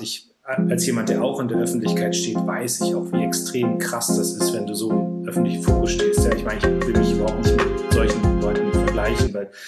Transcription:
0.57 1.03 F3 medium
0.57 1.03 G#3 medium
0.57 1.03 C4 medium
0.57 1.03 F4 loud
1.07 1.21 F3 medium
1.07 1.21 G#3 medium
1.07 1.21 C4 medium
1.07 1.22 F4 medium
1.53 1.71 F3 medium
1.53 1.71 G#3 medium
1.53 1.71 C4 medium
1.53 1.71 F4 medium
1.85 2.30 F3 medium
1.85 2.30 G#3 medium
1.85 2.31 C4 medium
1.85 2.31 F4 loud
2.35 2.49 F3 medium
2.35 2.49 G#3 medium
2.35 2.49 C4 medium
2.35 2.49 F4 medium
2.80 2.99 F3 medium
2.80 2.99 G#3 medium
2.80 2.99 C4 medium
2.80 2.99 F4 medium
3.12 3.58 F3 medium
3.12 3.58 G#3 medium
3.12 3.58 C4 medium
3.12 3.58 F4 loud
3.62 3.76 F3 medium
3.62 3.77 G#3 medium
3.62 3.77 C4 medium
3.62 3.77 F4 medium
4.08 4.26 F3 medium
4.08 4.26 G#3 medium
4.08 4.26 C4 medium
4.08 4.27 F4 medium
4.40 4.86 F3 loud
4.40 4.86 G#3 medium
4.40 4.86 C4 medium
4.40 4.86 F4 loud
4.90 5.32 F3 medium
4.90 5.32 G#3 medium
4.90 5.33 C4 medium
4.90 5.33 F4 medium
5.35 5.65 F3 medium
5.35 5.66 G#3 medium
5.35 5.66 C4 medium
5.35 5.66 F4 medium
5.68 5.97 F1 loud
5.68 6.13 F3 medium
5.68 6.13 G#3 medium
5.68 6.13 C4 medium
5.68 6.14 F4 loud
5.68 9.28 G#4 medium
5.68 9.28 C5 medium
5.68 9.28 F5 medium
5.68 9.28 C6 medium
5.68 kick loud
5.68 shaker medium
5.85 shaker medium
6.00 6.13 G#4 medium
6.00 closed hi-hat medium
6.00 shaker medium
6.17 6.60 E1 medium
6.17 6.32 F3 medium
6.17 6.32 G#3 medium
6.17 6.32 C4 medium
6.17 6.32 F4 medium
6.17 kick medium
6.17 shaker medium
6.31 cross-stick loud
6.31 shaker medium
6.49 shaker medium
6.63 6.92 E1 medium
6.63 6.81 F3 medium
6.63 6.82 G#3 medium
6.63 6.82 C4 medium
6.63 6.82 F4 medium
6.63 6.76 G4 medium
6.63 cross-stick loud
6.63 closed hi-hat medium
6.63 shaker medium
6.81 cross-stick medium
6.81 shaker medium
6.95 7.41 F1 loud
6.95 7.41 F3 loud
6.95 7.41 G#3 medium
6.95 7.41 C4 medium
6.95 7.41 F4 loud
6.95 7.08 G#4 medium
6.95 shaker medium
7.13 shaker medium
7.28 closed hi-hat medium
7.28 shaker medium
7.45 7.74 G1 medium
7.45 7.88 F3 medium
7.45 7.88 G#3 medium
7.45 7.88 C4 medium
7.45 7.88 F4 medium
7.45 7.55 G#4 medium
7.45 kick loud
7.45 shaker medium
7.59 7.72 G4 medium
7.59 cross-stick loud
7.59 clap loud
7.59 shaker medium
7.77 shaker medium
7.91 8.07 G#1 loud
7.91 8.21 F3 medium
7.91 8.21 G#3 medium
7.91 8.21 C4 medium
7.91 8.21 F4 medium
7.91 8.04 G#4 medium
7.91 kick loud
7.91 closed hi-hat medium
7.91 shaker medium
8.09 cross-stick medium
8.09 shaker medium
8.23 8.52 F1 loud
8.23 8.69 F3 loud
8.23 8.69 G#3 medium
8.23 8.69 C4 medium
8.23 8.69 F4 loud
8.23 kick loud
8.23 shaker medium
8.41 shaker medium
8.55 8.68 G#4 medium
8.55 closed hi-hat medium
8.55 shaker medium
8.73 9.15 G#1 loud
8.73 8.87 F3 medium
8.73 8.87 G#3 medium
8.73 8.88 C4 medium
8.73 8.88 F4 medium
8.73 shaker medium
8.87 cross-stick loud
8.87 shaker medium
9.05 shaker medium
9.18 9.28 G1 loud
9.18 9.28 F3 medium
9.18 9.28 G#3 medium
9.18 9.28 C4 medium
9.18 9.28 F4 medium
9.18 9.28 G4 medium
9.18 kick loud
9.18 closed hi-hat medium
9.18 shaker medium

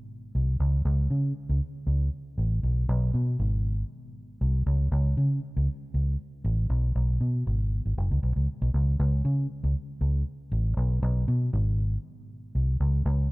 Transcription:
0.35 0.56 C2 medium
0.60 0.81 C#2 medium
0.85 1.07 C#2 loud
1.10 1.32 C#3 medium
1.49 1.59 C#2 medium
1.87 2.08 C#2 medium
2.38 2.59 A1 medium
2.63 2.84 B1 medium
2.89 3.10 B1 loud
3.14 3.35 B2 medium
3.39 3.82 G#1 medium
4.41 4.62 C2 medium
4.66 4.88 C#2 medium
4.92 5.13 C#2 loud
5.17 5.39 C#3 medium
5.57 5.67 C#2 medium
5.94 6.15 C#2 medium
6.44 6.66 A1 loud
6.70 6.91 B1 medium
6.95 7.17 B1 medium
7.21 7.42 B2 medium
7.47 7.79 G#1 medium
7.86 7.95 G#1 medium
7.98 8.09 F#1 medium
8.11 8.21 C#2 medium
8.23 8.34 B1 medium
8.36 8.46 C#2 medium
8.62 8.72 B1 loud
8.74 8.95 C#2 loud
9.00 9.21 C#2 loud
9.25 9.46 C#3 loud
9.64 9.73 C#2 medium
10.01 10.22 C#2 medium
10.52 10.73 A1 loud
10.77 10.98 B1 loud
11.03 11.24 B1 loud
11.28 11.49 B2 medium
11.53 11.96 G#1 loud
12.55 12.76 C2 medium
12.80 13.02 C#2 loud
13.06 13.27 C#2 loud

